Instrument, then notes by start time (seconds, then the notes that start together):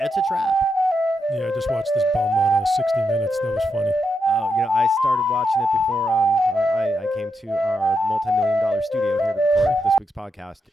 flute
0.00 E5
0.12 G5
0.27 A5
0.45 G5
0.74 F#5
0.92 E5
1.21 D5
1.38 C5
1.69 E5
1.85 D5
2.15 F#5
2.33 G5
2.62 F#5
2.79 E5
3.09 D5
3.27 C5
3.57 E5
3.73 D5
4.03 F#5
4.20 G5
4.42 A5
4.51 G5
4.67 A5
4.97 C6
5.15 B5
5.44 A5
5.54 G5
5.61 A5
5.91 B5
6.08 G5
6.38 F#5
6.54 E5
6.86 D5
7.01 C5
7.48 E5
7.79 G5
7.97 A5
8.25 F#5
8.43 E5
8.72 D5
8.89 C5
9.19 E5
9.36 D5
9.66 F#5
9.83 G5